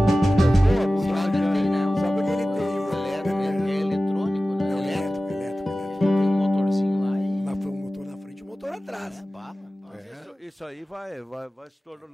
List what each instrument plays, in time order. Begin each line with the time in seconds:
Already playing: steel-string acoustic guitar G3 G4, upright piano A3 D4 G4 D5, five-string banjo A3 D4 G4, electric slide guitar G4, harmonium G4 D5 A5
0.07 five-string banjo D4, steel-string acoustic guitar D4, snare
0.22 upright bass G1, snare
0.38 upright bass E1, five-string banjo G4, steel-string acoustic guitar G4, snare
0.53 upright bass F#1, snare
0.70 steel-string acoustic guitar G3
1.02 steel-string acoustic guitar G4
1.33 steel-string acoustic guitar D4
1.64 steel-string acoustic guitar G4
1.97 steel-string acoustic guitar D4
2.27 steel-string acoustic guitar B4
2.59 steel-string acoustic guitar G4
2.92 steel-string acoustic guitar B4
3.25 steel-string acoustic guitar G3
3.59 steel-string acoustic guitar G4
3.91 steel-string acoustic guitar D4
4.25 steel-string acoustic guitar G4
4.60 steel-string acoustic guitar D4
4.95 steel-string acoustic guitar B4
5.30 steel-string acoustic guitar G4
5.66 steel-string acoustic guitar B4
6.01 steel-string acoustic guitar G3 D4 G4
6.06 steel-string acoustic guitar B4